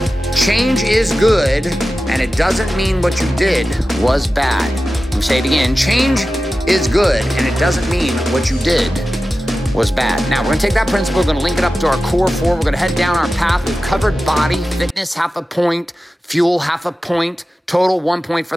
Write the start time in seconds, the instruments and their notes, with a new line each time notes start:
Already playing: ambient pad F4 C5 G#5
0.02 snare, closed hi-hat
0.06 detuned saw bass F1, kick, closed hi-hat, tambourine
0.23 closed hi-hat, tambourine
0.32 snare, closed hi-hat, tambourine
0.41 snare, closed hi-hat, tambourine
0.50 snare
0.59 wobble bass D#1, closed hi-hat, tambourine
0.68 snare
0.76 snare, closed hi-hat, tambourine
0.85 snare, closed hi-hat
0.93 wobble bass F1, kick, closed hi-hat, tambourine
1.02 tambourine
1.11 snare, closed hi-hat, tambourine
1.20 snare, closed hi-hat
1.28 kick, snare, closed hi-hat
1.46 wobble bass D#1, kick, closed hi-hat, tambourine
1.63 closed hi-hat, tambourine
1.72 snare, closed hi-hat, tambourine
1.80 snare, closed hi-hat, tambourine
1.89 snare
1.98 wobble bass C2, closed hi-hat, tambourine
2.06 snare
2.15 kick, snare, closed hi-hat, tambourine
2.24 closed hi-hat
2.33 detuned saw bass D#1, kick, snare, closed hi-hat, tambourine
2.42 tambourine
2.50 snare, closed hi-hat, tambourine
2.59 snare, closed hi-hat
2.68 snare, closed hi-hat
2.76 snare
2.85 detuned saw bass C2, ambient pad C4, kick, closed hi-hat, tambourine
2.99 ambient pad G4, closed hi-hat
3.03 closed hi-hat, tambourine
3.10 ambient pad D#5, snare, closed hi-hat, tambourine
3.20 snare, closed hi-hat, tambourine
3.29 ambient pad C5, snare
3.37 wobble bass A#1, closed hi-hat, tambourine
3.46 snare
3.55 snare, closed hi-hat, tambourine
3.64 snare, closed hi-hat
3.72 wobble bass C2, kick, closed hi-hat, tambourine
3.81 tambourine
3.89 snare, closed hi-hat, tambourine
3.98 snare, closed hi-hat
4.07 kick, snare, closed hi-hat
4.24 kick, closed hi-hat, tambourine
4.42 wobble bass C2, closed hi-hat, tambourine
4.51 snare, closed hi-hat, tambourine
4.60 snare, closed hi-hat, tambourine
4.68 snare
4.77 closed hi-hat, tambourine
4.86 snare
4.94 kick, snare, closed hi-hat, tambourine
5.03 closed hi-hat
5.12 kick, snare, closed hi-hat, tambourine
5.21 tambourine
5.29 wobble bass C#2, snare, closed hi-hat, tambourine
5.38 snare, closed hi-hat
5.47 snare, closed hi-hat
5.51 snare, closed hi-hat
5.56 snare, closed hi-hat
5.60 snare, closed hi-hat
5.64 detuned saw bass C2, kick, closed hi-hat, tambourine
5.82 closed hi-hat, tambourine
5.91 snare, closed hi-hat, tambourine
5.99 snare, closed hi-hat, tambourine
6.08 snare
6.17 wobble bass A#1, closed hi-hat, tambourine
6.25 snare
6.34 snare, closed hi-hat, tambourine
6.43 snare, closed hi-hat
6.52 wobble bass C2, kick, closed hi-hat, tambourine
6.60 tambourine
6.69 snare, closed hi-hat, tambourine
6.78 snare, closed hi-hat
6.85 kick, snare, closed hi-hat
7.04 detuned saw bass C2, kick, closed hi-hat, tambourine
7.21 snare, closed hi-hat, tambourine
7.30 snare, closed hi-hat, tambourine
7.39 snare, closed hi-hat, tambourine
7.47 snare, closed hi-hat
7.56 snare, closed hi-hat, tambourine
7.64 snare, closed hi-hat
7.70 snare, closed hi-hat
7.74 kick, snare, closed hi-hat, open hi-hat, tambourine
7.82 snare, closed hi-hat
7.91 wobble bass D#2, kick, snare, closed hi-hat, tambourine
8.00 snare, tambourine
8.08 snare, closed hi-hat, tambourine
8.17 snare, closed hi-hat, tambourine
8.26 snare, closed hi-hat
8.34 snare, closed hi-hat
8.43 detuned saw bass F1, ambient pad F4, kick, closed hi-hat, crash, tambourine
8.61 closed hi-hat, tambourine
8.68 ambient pad G#5, snare, closed hi-hat, tambourine
8.78 snare, closed hi-hat, tambourine
8.87 snare
8.96 wobble bass D#1, closed hi-hat, tambourine
9.05 snare
9.13 snare, closed hi-hat, tambourine
9.22 snare, closed hi-hat
9.31 wobble bass F1, kick, closed hi-hat, tambourine
9.39 tambourine
9.48 snare, closed hi-hat, tambourine
9.56 snare, closed hi-hat
9.66 kick, snare, closed hi-hat
9.83 kick, closed hi-hat, tambourine
10.00 wobble bass F1, closed hi-hat, tambourine
10.09 snare, closed hi-hat, tambourine
10.18 snare, closed hi-hat, tambourine
10.27 snare
10.35 closed hi-hat, tambourine
10.43 snare
10.53 kick, snare, closed hi-hat, tambourine
10.62 closed hi-hat
10.70 kick, snare, closed hi-hat, tambourine
10.79 tambourine
10.87 wobble bass G1, snare, closed hi-hat, tambourine
10.96 snare, closed hi-hat
11.05 snare, closed hi-hat
11.09 snare, closed hi-hat
11.14 snare, closed hi-hat
11.19 snare, closed hi-hat
11.23 detuned saw bass F1, kick, closed hi-hat, tambourine
11.40 closed hi-hat, tambourine
11.49 snare, closed hi-hat, tambourine
11.57 snare, closed hi-hat, tambourine
11.66 snare
11.75 wobble bass D#1, closed hi-hat, tambourine
11.84 snare
11.92 snare, closed hi-hat, tambourine
12.01 snare, closed hi-hat
12.10 wobble bass F1, kick, closed hi-hat, tambourine
12.18 tambourine
12.27 snare, closed hi-hat, tambourine
12.36 snare, closed hi-hat
12.44 kick, snare, closed hi-hat
12.61 wobble bass D#1, kick, closed hi-hat, tambourine
12.79 closed hi-hat, tambourine
12.88 snare, closed hi-hat, tambourine
12.96 snare, closed hi-hat, tambourine
13.06 snare
13.14 wobble bass C2, closed hi-hat, tambourine
13.23 snare
13.31 kick, snare, closed hi-hat, tambourine
13.41 closed hi-hat
13.49 detuned saw bass D#1, kick, snare, closed hi-hat, tambourine
13.58 tambourine
13.66 snare, closed hi-hat, tambourine
13.75 snare, closed hi-hat
13.84 snare, closed hi-hat
13.92 snare, zap
14.01 detuned saw bass C2, ambient pad C4, kick, closed hi-hat, tambourine
14.18 ambient pad G4, closed hi-hat, tambourine
14.28 snare, closed hi-hat, tambourine
14.36 snare, closed hi-hat, tambourine
14.45 snare
14.54 wobble bass A#1, closed hi-hat, tambourine
14.63 snare
14.70 ambient pad D#5, snare, closed hi-hat, tambourine
14.80 snare, closed hi-hat